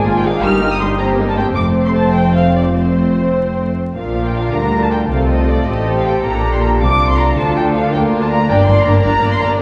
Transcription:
Already playing: double bass section G#1, cello section G#2, violin section G#5
0.06 viola section A#3 F4, violin section F4 G#4
0.17 violin section G5
0.25 viola section G#3 D4, violin section G#4 A#4 F5
0.43 double bass section G1, cello section G2, viola section G3 D#4, violin section G4 A#4 F6
0.62 viola section A#3 G4, violin section D#4 G4
0.73 violin section D#6
0.81 viola section G3 D#4, violin section G4 A#4 C6
0.99 viola section A#3 C4, violin section G4 C5 A#5
1.19 viola section G3 A#3, violin section D#4 A#4
1.28 violin section A5
1.37 viola section A#3 C4, violin section G4 C5 G5
1.56 double bass section F1, cello section F2, viola section A3 C4, violin section C4 C5 D6
1.86 violin section C6
1.94 violin section A5
2.14 violin section G5
2.35 violin section F5
2.56 violin section D5
2.74 viola section A3 C4, violin section C4 C5
3.96 double bass section A#1, cello section A#2, viola section F3 D4, violin section F4 A#4 F5
4.26 violin section G5
4.35 violin section F5
4.53 double bass section D2, cello section D3, viola section G3, violin section A#5
4.82 violin section A5
4.91 violin section G5
5.10 double bass section C2, cello section C3, viola section A3 C4, violin section F4 A4 F5
5.29 violin section D#5
5.48 violin section D5
5.67 double bass section A1, cello section A2, viola section C4, violin section G4 D#5
5.97 violin section F5
6.06 violin section G5
6.23 double bass section A#1, cello section A#2, viola section A#3 D4, violin section G4 A#5
6.53 violin section C6
6.62 violin section A#5
6.81 double bass section C2, cello section C3, viola section G3 D4, violin section F4 D6
7.09 violin section C6
7.18 violin section A#5
7.38 double bass section D2, cello section D3, viola section F3 D4, violin section A4 A5
7.56 violin section G5
7.74 violin section F5
7.92 cello section D2, double bass section D2, viola section A#3 D4, violin section F4 A#4 G5
8.22 violin section A5
8.30 violin section A#5
8.49 double bass section G1, cello section G2, viola section A#3 D4, violin section A#4 D5 G5
8.68 double bass section G1, cello section G2, viola section A#3 D4, violin section A#4 D5 C6
8.85 double bass section G1, cello section G2, viola section A#3 D4, violin section A#4 D5 A#5
9.03 double bass section G1, cello section G2, viola section A#3 D4, violin section A#4 D5 A#5
9.22 double bass section G1, cello section G2, viola section A#3 D4, violin section A#4 D5
9.33 violin section C6
9.40 double bass section G1, cello section G2, viola section A#3 D4, violin section A#4 D5 A#5

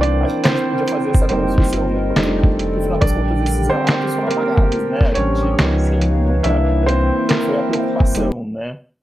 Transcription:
Already playing: sub bass C2, felt piano E3 A#3 C4 D4 C5, ambient pad E4 A#4 C5 G5
0.01 felt piano D4 D5, closed hi-hat
0.44 felt piano C4 C5, snare, closed hi-hat
0.88 closed hi-hat
1.14 sub bass G1, kick
1.29 sub bass F1, felt piano G3 A#3 C4 D#4 C5, ambient pad F4 A#4 D#5, closed hi-hat
1.58 kick, snare
1.73 sub bass G1, closed hi-hat
2.15 sub bass F1, ambient pad D#3 A4 D5 G5, felt piano G3 A3 D4 D#4, snare, closed hi-hat
2.44 kick
2.59 closed hi-hat
3.01 sub bass A#1, ambient pad D3 G4 A#4, felt piano G3 D4 D5, kick, closed hi-hat
3.46 closed hi-hat
3.70 felt piano C4 C5
3.87 snare, closed hi-hat
4.27 felt piano A#3 A#4, closed hi-hat
4.57 sub bass G1, kick
4.72 closed hi-hat
5.01 kick, snare
5.14 sub bass A1, felt piano G3 C#4 D4 C5 C#5, closed hi-hat
5.58 sub bass C#2, felt piano F3 B3 D#4, ambient pad D#4 B4 C#5 F5, snare, closed hi-hat
6.01 closed hi-hat
6.43 sub bass C2, felt piano E3 A#3 D4 E4 E5, ambient pad A#3 E4 C5 G5, closed hi-hat
6.82 felt piano B4 C5
6.88 felt piano C4, closed hi-hat
7.29 felt piano A#3 A#4, snare, closed hi-hat
7.73 closed hi-hat
8.00 sub bass G1, kick
8.15 sub bass F1, felt piano G3 A#3 D#4, ambient pad F4 D#5 G5, closed hi-hat

